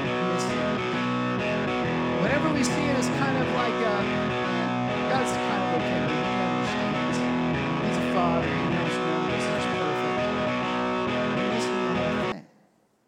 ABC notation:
X:1
M:4/4
L:1/8
Q:"Swing" 1/4=136
K:Edor
V:1 name="Overdriven electric guitar" clef=bass
[B,,F,]2 [B,,^G,] [B,,F,] [B,,F,]2 [B,,G,] [B,,F,] | [E,,B,,]2 [E,,C,] [E,,B,,] [E,,B,,]2 [E,,C,] [E,,B,,] | [B,,F,]2 [B,,^G,] [B,,F,] [B,,F,]2 [B,,G,] [B,,F,] | [B,,F,]2 [B,,^G,] [B,,F,] [B,,F,]2 [B,,G,] [B,,F,] |
[E,,B,,]2 [E,,C,] [E,,B,,] [E,,B,,]2 [E,,C,] [E,,B,,] | [B,,F,]2 [B,,^G,] [B,,F,] [B,,F,]2 [B,,G,] [B,,F,] | [B,,F,]2 [B,,^G,] [B,,F,] [B,,F,]2 [B,,G,] [B,,F,] |]